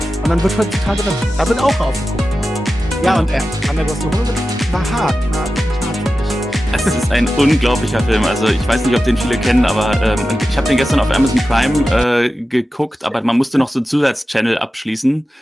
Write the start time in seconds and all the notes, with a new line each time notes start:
Already playing: G#3 D#4 F#4 G#4 A#4
0.00 G#1 G#3, closed hi-hat, open hi-hat, shaker
0.14 closed hi-hat, shaker
0.25 A#3 D#4 F#4 A#4, kick, closed hi-hat, reverse cymbal, shaker
0.38 G#2 G#3, snare, closed hi-hat
0.49 G#3, clap, closed hi-hat, open hi-hat, shaker
0.61 F#3, closed hi-hat, shaker
0.73 G#3 D#4 F#4 A#4, kick, snare, clap, closed hi-hat, high tom, shaker
0.86 F#1, kick, closed hi-hat, high tom
0.97 G#4, snare, closed hi-hat, open hi-hat, shaker
1.04 snare, closed hi-hat
1.10 D#4 F#4 A#4, snare, closed hi-hat, mid tom, shaker
1.16 snare, closed hi-hat
1.22 G#1 G#3 D#4 F#4 B4, kick, closed hi-hat, crash, shaker
1.35 closed hi-hat
1.46 B3 F#4 G#4, closed hi-hat, open hi-hat, shaker
1.59 G#1 G#3, closed hi-hat, shaker
1.70 D#5, kick, snare, clap, closed hi-hat, shaker
1.83 B3 D#4 F#4 G#4, closed hi-hat
1.94 G#1 G#3, snare, closed hi-hat, open hi-hat, shaker
2.07 closed hi-hat, shaker
2.19 B3 F#4 G#4 C#5, kick, closed hi-hat, shaker
2.31 G#2 G#3, closed hi-hat
2.43 B3 F#4 G#4, closed hi-hat, open hi-hat, shaker
2.55 D#4, closed hi-hat, shaker
2.66 G#3 B3 F#4 G#4, kick, snare, clap, closed hi-hat, shaker
2.80 D#2, snare, closed hi-hat
2.90 B3 B4, snare, closed hi-hat, open hi-hat, shaker
3.04 G#3 B3 F#4 G#4, snare, closed hi-hat, shaker
3.15 G#1, kick, closed hi-hat, shaker
3.28 D#4, snare, closed hi-hat
3.39 G#3 B3 F#4 G#4, snare, open hi-hat, shaker
3.52 G#1, snare, closed hi-hat, shaker
3.63 B3, kick, snare, clap, closed hi-hat, shaker
3.76 G#3 B3 F#4 G#4, closed hi-hat
3.88 G#1, closed hi-hat, open hi-hat, shaker
4.01 D#4, closed hi-hat, shaker
4.12 G#3 B3 F#4 G#4, kick, snare, closed hi-hat, shaker
4.25 G#2, snare, closed hi-hat
4.36 B3 F#4 G#4, snare, clap, closed hi-hat, open hi-hat, shaker
4.48 G#3, snare, closed hi-hat, shaker
4.61 B3 F#4 G#4, kick, snare, clap, closed hi-hat, shaker
4.73 D#2 D#4, kick, closed hi-hat
4.85 G#3, closed hi-hat, open hi-hat, shaker
4.97 B3 F#4 G#4, closed hi-hat, shaker
5.08 G#1 B3 D#5, kick, closed hi-hat, shaker
5.22 G#3, closed hi-hat
5.33 B3 F#4 G#4, closed hi-hat, open hi-hat, shaker
5.46 G#1 D#4, closed hi-hat, shaker
5.57 G#3 B4, kick, snare, clap, closed hi-hat, shaker
5.70 B3 F#4 G#4, closed hi-hat
5.82 G#1 B3, snare, closed hi-hat, open hi-hat, shaker
5.94 G#3, closed hi-hat, shaker
6.06 B3 F#4 G#4 C#5, kick, closed hi-hat, shaker
6.18 G#2 D#4, closed hi-hat
6.30 G#3 B3 F#4 G#4, closed hi-hat, open hi-hat, shaker
6.43 closed hi-hat, shaker
6.54 B3 F#4 G#4, kick, snare, clap, closed hi-hat, shaker
6.67 D#2 G#3, snare, closed hi-hat
6.78 D#5, snare, closed hi-hat, open hi-hat, shaker
6.91 B3 D#4 F#4 G#4, snare, closed hi-hat, shaker
7.03 G#1 G#3, kick, closed hi-hat, shaker
7.15 snare, closed hi-hat
7.26 B3 F#4 G#4, snare, open hi-hat, shaker
7.39 G#1 G#3, snare, closed hi-hat, shaker
7.51 kick, snare, clap, closed hi-hat, shaker
7.63 B3 D#4 F#4 G#4, closed hi-hat
7.75 G#1 G#3, closed hi-hat, open hi-hat, shaker
7.88 closed hi-hat, shaker
7.99 B3 F#4 G#4, kick, closed hi-hat, shaker
8.12 G#2 G#3, snare, closed hi-hat
8.23 B3 F#4 G#4, snare, clap, closed hi-hat, open hi-hat, shaker
8.36 D#4, closed hi-hat, shaker
8.48 G#3 B3 F#4 G#4, kick, snare, clap, closed hi-hat, shaker
8.60 F#1, kick, closed hi-hat
8.72 B3, closed hi-hat, open hi-hat, shaker
8.84 G#3 B3 F#4 G#4, closed hi-hat, shaker
8.96 G#1 G#3 A#4 D#5, kick, closed hi-hat, shaker
9.09 closed hi-hat
9.20 A#3 D#4 F#4 A#4, closed hi-hat, open hi-hat, shaker
9.33 G#1 G#3, closed hi-hat, shaker
9.44 F#5, kick, snare, clap, closed hi-hat, shaker
9.57 D#4 F#4 A#4, closed hi-hat
9.68 G#1 G#3, snare, closed hi-hat, open hi-hat, shaker
9.81 closed hi-hat, shaker
9.93 A#3 D#4 F#4 A#4 F5, kick, closed hi-hat, shaker
10.05 G#2 G#3, closed hi-hat
10.17 D#4 F#4 A#4, closed hi-hat, open hi-hat, shaker
10.30 D#4, closed hi-hat, shaker
10.41 G#3 D#4 F#4 A#4, kick, snare, clap, closed hi-hat, shaker
10.54 D#2, snare, closed hi-hat
10.66 A#3 D#5, snare, closed hi-hat, open hi-hat, shaker
10.78 G#3 D#4 F#4 A#4, snare, closed hi-hat, shaker
10.90 G#1 D#5, kick, closed hi-hat, shaker
11.02 D#4, snare, closed hi-hat
11.14 G#3 D#4 F#4 A#4, snare, open hi-hat, shaker
11.26 G#1, snare, closed hi-hat, shaker
11.38 A#3 F#5, kick, snare, clap, closed hi-hat, shaker
11.51 G#3 D#4 F#4 A#4, closed hi-hat
11.62 G#1, closed hi-hat, open hi-hat, shaker
11.75 D#4, closed hi-hat, shaker
11.86 G#3 D#4 F#4 A#4 F5, kick, snare, closed hi-hat, shaker
11.99 G#2, snare, closed hi-hat